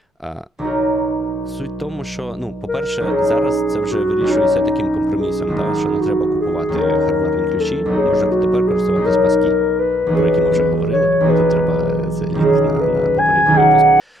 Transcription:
0.59 2.99 B1 soft
0.59 3.01 F#3 soft
0.59 3.04 D#4 soft
0.64 3.06 F#4 soft
0.64 3.12 A#4 soft
2.69 3.13 A#4 soft
3.00 4.19 B1 soft
3.00 4.21 F#3 soft
3.00 4.23 C#4 soft
3.05 4.25 D#4 soft
3.05 4.27 F#4 soft
3.11 3.93 G#4 medium
3.91 4.34 F#4 soft
4.20 5.57 B1 soft
4.20 5.58 F#3 soft
4.20 5.59 C#4 soft
4.26 5.52 D#4 soft
4.26 5.61 F#4 soft
4.33 5.22 D#4 soft
5.20 6.03 G#4 soft
5.49 6.78 G#1 soft
5.49 6.79 G#3 soft
5.49 6.79 B3 soft
5.53 6.73 D#4 soft
5.53 9.46 A#4 soft
6.01 6.40 F#4 soft
6.41 6.82 G#4 soft
6.69 7.93 D#2 soft
6.69 7.87 F#3 soft
6.69 7.95 C#4 soft
6.74 7.90 D#4 soft
6.74 7.92 F#4 soft
6.81 7.62 A#4 medium
7.61 7.99 A4 soft
7.85 8.95 B1 soft
7.85 8.96 F#3 soft
7.90 8.99 B3 soft
7.90 9.00 D#4 soft
7.90 9.02 F#4 soft
7.98 8.31 G#4 soft
8.31 8.69 F#4 medium
8.68 9.08 G#4 medium
8.96 10.05 B1 soft
8.96 12.87 F#3 soft
8.96 10.10 B3 soft
9.01 10.17 D#4 soft
9.01 10.12 F#4 soft
9.06 9.81 A#4 medium
9.79 10.15 B4 medium
10.07 11.19 B1 soft
10.07 11.21 E3 soft
10.11 11.23 B3 soft
10.11 11.24 F#4 soft
10.11 11.26 G#4 soft
10.15 10.75 B4 medium
10.92 11.32 C#5 medium
11.21 12.33 B1 soft
11.21 12.43 E3 soft
11.21 14.00 B3 soft
11.25 12.39 F#4 soft
11.25 12.41 G#4 soft
11.30 12.06 B4 medium
12.34 13.45 B1 soft
12.34 13.47 D#3 soft
12.38 13.48 C#4 soft
12.38 13.51 F#4 soft
12.38 13.53 G#4 soft
12.44 12.82 G#4 medium
12.81 13.21 B4 medium
13.19 13.59 G#5 medium
13.46 14.00 B1 soft
13.46 14.00 D#3 soft
13.46 14.00 C#4 soft
13.52 14.00 F#4 soft
13.52 14.00 G#4 soft
13.57 14.00 F#5 medium

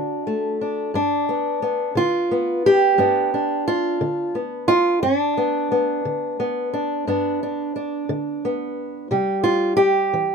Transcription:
0.00 0.54 D3 medium
0.00 0.60 D4 soft
0.00 0.95 F#4 medium
0.27 0.91 A3 soft
0.61 0.91 D4 soft
0.94 1.56 G2 medium
0.94 1.97 D4 medium
1.29 1.62 B3 soft
1.62 2.31 B3 medium
1.95 2.57 D3 medium
1.95 2.65 F4 loud
2.31 2.98 B3 soft
2.66 3.67 G4 loud
2.98 3.60 G2 medium
2.98 4.34 B3 soft
2.98 3.33 D4 medium
3.34 4.99 D4 soft
3.68 4.35 F4 medium
4.01 4.62 D3 medium
4.35 4.99 B3 soft
4.68 5.02 F4 loud
5.03 5.64 G2 medium
5.03 6.72 D4 medium
5.37 5.70 B3 soft
5.72 6.39 B3 medium
6.05 6.66 D3 medium
6.40 7.07 B3 soft
6.74 7.07 D4 soft
7.07 7.68 G2 medium
7.07 8.43 B3 medium
7.07 7.41 D4 soft
7.43 7.74 D4 soft
7.76 9.07 D4 soft
8.09 8.70 D3 medium
8.45 9.07 B3 soft
9.11 9.71 C3 medium
9.11 10.35 G3 medium
9.11 9.43 G4 soft
9.44 9.76 F4 loud
9.77 10.35 G4 loud
10.13 10.35 E3 medium

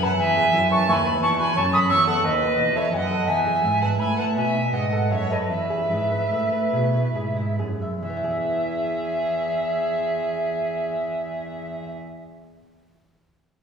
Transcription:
0.00 0.16 F#2 medium
0.00 0.18 F#2 medium
0.00 0.20 B4 medium
0.00 0.13 E5 medium
0.00 0.20 F#5 medium
0.00 0.18 A5 loud
0.19 0.53 E2 medium
0.19 0.50 E2 medium
0.19 0.71 E5 medium
0.19 0.69 G#5 loud
0.37 0.64 G#4 medium
0.54 0.85 F#2 medium
0.54 0.89 F#2 medium
0.54 0.81 E4 medium
0.71 0.88 B4 medium
0.71 0.91 A5 medium
0.71 0.77 C#6 medium
0.88 1.21 D#2 medium
0.88 1.19 D#2 medium
0.88 1.16 E5 medium
0.88 1.22 G#5 medium
0.88 0.93 C#6 medium
0.92 1.22 B5 medium
1.05 1.22 B4 medium
1.22 1.56 E2 medium
1.22 1.53 E2 medium
1.22 1.29 A5 medium
1.22 1.39 C#6 loud
1.39 1.66 F#4 medium
1.39 1.59 G#5 medium
1.39 1.56 B5 medium
1.55 1.87 F#2 medium
1.55 1.90 F#2 medium
1.55 1.83 C#4 soft
1.55 1.75 A5 medium
1.55 1.62 C#6 medium
1.73 1.89 A4 soft
1.73 1.90 B5 medium
1.73 1.79 D#6 medium
1.90 2.21 E2 medium
1.90 2.24 E2 medium
1.90 2.17 C#5 medium
1.90 2.07 C#6 medium
1.90 2.07 E6 medium
2.07 2.24 A4 soft
2.07 2.24 F#5 medium
2.07 2.26 A5 medium
2.24 2.55 D#2 medium
2.24 2.58 D#2 medium
2.24 2.78 B4 medium
2.24 2.78 D#5 medium
2.41 2.68 F#4 soft
2.58 2.92 E2 medium
2.58 2.89 E2 medium
2.58 2.86 B3 soft
2.76 2.93 A4 soft
2.76 2.92 C#5 medium
2.76 2.92 E5 medium
2.92 3.27 F#2 medium
2.92 3.24 F#2 medium
2.92 3.10 B4 soft
2.92 3.29 D#5 medium
2.92 2.97 G#5 medium
2.96 3.27 F#5 medium
3.11 3.28 A4 soft
3.27 3.65 E2 medium
3.27 3.60 E2 soft
3.27 3.81 E5 medium
3.27 3.83 G#5 medium
3.47 3.75 G#4 soft
3.63 3.99 G#2 medium
3.63 3.96 G#2 medium
3.63 3.93 E4 soft
3.81 4.00 B4 soft
3.81 3.88 F#5 medium
3.81 4.01 A5 medium
3.99 4.37 A2 medium
3.99 4.33 A2 soft
3.99 4.29 E5 soft
3.99 4.17 G#5 medium
3.99 4.17 B5 medium
4.17 4.36 B4 soft
4.17 4.25 F#5 medium
4.17 4.36 A5 medium
4.36 4.72 B2 medium
4.36 4.70 B2 soft
4.36 4.72 E5 medium
4.36 4.75 G#5 medium
4.54 4.84 D#4 soft
4.73 5.13 G#2 medium
4.73 5.07 G#2 soft
4.73 5.04 B3 soft
4.73 5.10 D#5 medium
4.73 5.13 F#5 medium
4.92 5.23 A4 soft
5.11 5.46 F#2 soft
5.11 5.50 F#2 medium
5.11 5.42 B4 soft
5.11 5.33 C#5 medium
5.11 5.30 E5 medium
5.31 5.51 A4 soft
5.31 5.49 B4 soft
5.31 5.37 D#5 medium
5.50 5.86 E2 soft
5.50 5.92 E2 medium
5.50 7.54 B4 medium
5.50 7.54 E5 medium
5.70 6.02 G#4 soft
5.90 6.31 G#2 soft
5.90 6.27 G#2 soft
5.90 6.23 E4 soft
6.12 6.32 B4 soft
6.32 6.72 A2 soft
6.32 6.69 A2 soft
6.32 6.64 E5 soft
6.52 6.85 B4 soft
6.72 7.14 B2 soft
6.72 7.11 B2 soft
6.72 7.06 G#4 soft
6.94 7.28 E4 soft
7.15 7.55 G#2 soft
7.15 7.60 G#2 soft
7.15 7.50 G#4 soft
7.37 7.72 E4 soft
7.58 8.02 F#2 soft
7.58 7.99 F#2 soft
7.58 7.94 G#4 soft
7.82 8.03 E5 soft
8.03 11.90 E2 medium
8.03 11.90 E3 soft
8.03 11.90 G#4 medium
8.03 11.90 E5 medium
8.10 11.97 B3 soft
8.17 12.04 E4 soft
8.24 12.11 G#4 soft
8.31 12.18 E5 soft

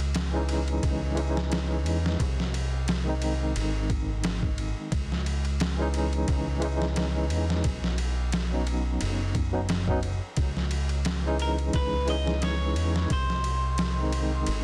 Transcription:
0.00 0.80 C#2 medium
0.00 ride soft
0.15 snare loud
0.15 ride medium
0.31 1.12 E3 medium
0.31 1.13 G#3 medium
0.31 1.14 C#4 medium
0.36 1.15 D#4 medium
0.49 ride medium
0.68 ride soft
0.83 1.86 C#2 medium
0.83 kick medium
0.83 ride medium
1.14 2.16 E3 medium
1.14 2.17 G#3 medium
1.14 2.18 C#4 medium
1.14 ride medium
1.20 2.19 D#4 medium
1.37 snare soft
1.52 snare loud
1.52 ride medium
1.86 2.16 E2 medium
1.86 ride medium
2.06 snare medium
2.20 3.53 C2 medium
2.20 kick loud
2.20 ride medium
2.40 snare soft
2.54 ride medium
2.88 snare loud
2.88 ride medium
3.04 4.89 D#3 medium
3.04 4.90 G#3 medium
3.04 4.91 C4 medium
3.09 4.92 D#4 medium
3.22 ride medium
3.56 4.73 G#1 medium
3.56 ride medium
3.90 kick medium
3.90 ride medium
4.24 snare loud
4.24 ride medium
4.42 kick medium
4.58 ride medium
4.92 6.26 C#2 medium
4.92 kick loud
4.92 ride medium
5.12 snare soft
5.26 ride medium
5.45 ride soft
5.60 snare loud
5.60 ride medium
5.77 6.58 E3 medium
5.77 6.59 G#3 medium
5.77 6.59 C#4 medium
5.82 6.60 D#4 loud
5.94 ride medium
6.13 ride soft
6.28 7.31 C#2 medium
6.28 kick loud
6.28 ride medium
6.60 7.61 E3 medium
6.60 7.62 G#3 medium
6.60 7.63 C#4 medium
6.60 ride medium
6.65 7.64 D#4 loud
6.82 snare soft
6.96 snare loud
6.96 ride medium
7.30 7.61 E2 medium
7.30 ride medium
7.50 snare medium
7.64 8.98 B1 medium
7.64 kick loud
7.64 ride medium
7.84 snare soft
7.98 ride medium
8.32 snare loud
8.32 ride medium
8.49 9.49 F#3 medium
8.49 9.50 B3 medium
8.49 9.50 C#4 medium
8.54 9.51 D#4 medium
8.67 ride medium
9.01 10.19 F#1 medium
9.01 ride medium
9.35 kick medium
9.35 ride medium
9.52 9.65 F#3 medium
9.52 9.66 B3 medium
9.52 9.66 C#4 medium
9.52 9.66 D#4 medium
9.69 snare loud
9.69 ride medium
9.87 10.00 F#3 medium
9.87 10.00 B3 medium
9.87 10.00 C#4 medium
9.87 10.01 D#4 loud
9.87 kick medium
10.03 ride medium
10.37 11.71 C#2 medium
10.37 kick loud
10.37 ride medium
10.57 snare soft
10.71 ride medium
10.89 ride soft
11.05 snare loud
11.05 ride medium
11.22 12.03 E3 medium
11.22 12.04 G#3 medium
11.22 12.05 C#4 medium
11.27 12.06 D#4 loud
11.39 11.51 A#4 medium
11.39 ride medium
11.58 ride soft
11.73 12.77 C#2 medium
11.73 12.07 B4 medium
11.73 kick loud
11.73 ride medium
12.06 13.07 E3 medium
12.06 13.08 G#3 medium
12.06 13.09 C#4 medium
12.06 ride medium
12.10 13.10 D#4 medium
12.10 12.41 D#5 loud
12.27 snare soft
12.42 13.12 C#5 loud
12.42 snare loud
12.42 ride medium
12.76 13.07 E2 medium
12.76 ride medium
12.96 snare medium
13.10 14.44 C2 loud
13.10 14.44 C5 medium
13.10 kick loud
13.10 ride medium
13.30 snare soft
13.44 ride medium
13.78 snare loud
13.78 ride medium
13.95 14.63 D#3 medium
13.95 14.63 G#3 medium
13.95 14.63 C4 medium
14.00 14.63 D#4 medium
14.12 ride medium
14.47 14.63 G#1 medium
14.47 ride medium

